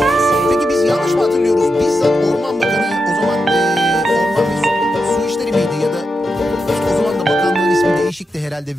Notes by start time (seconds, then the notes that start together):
0.00 F3 D4 F4 A4 D5
0.16 D4 F4 A4
0.30 D3 F3 D4 F4 A4
0.44 D4 F4 A4
0.88 D3 F3 D4 F4 A4
1.16 F3 D4 F4
1.20 A4
1.60 D4 F4 A4
1.74 F3 D4 F4 A4
2.02 D3 F3 D4 F4 A4
2.32 F3 D4 F4 A4
2.47 D4 F4 A4
2.62 G2 D3 G3 A#3 D4 A#4 G5
2.77 G3 A#3 D4 A#4
2.91 A5
3.21 G2 D3 G3 A#3 D4 A#4
3.47 G3 A#3 G5
3.52 D4 A#4
3.77 G5
3.93 G3 A#3 D4 A#4
4.05 G3 A#3 D4 A#5
4.10 A#4
4.36 G2 D3 G3 A#3 D4 A#4
4.64 G3 A#3 D4 A#5
4.68 A#4
4.81 G3 A#3 D4 A#4
4.93 G2 D3 G3 A#3 D4 A#4
5.08 G3 A#3 D4 A#4
5.52 G2 D3 G3 A#3 D4 A#4
5.66 G3 A#3 D4 A#4
5.80 G3 A#3 D4 A#4
6.24 G3 A#3 D4 A#4
6.39 G3 A#3 D4 A#4
6.53 G3 A#3 D4 A#4
6.67 G2 D3 G3 A#3 D4 A#4
6.97 G3 A#3 D4 A#4
7.11 G3 A#3 D4 A#4
7.26 D3 F3 D4 F4 A4 G5
7.41 D4 F4 A4
7.56 A5
7.83 D3 F3 D4 F4 A4
7.98 F4 A4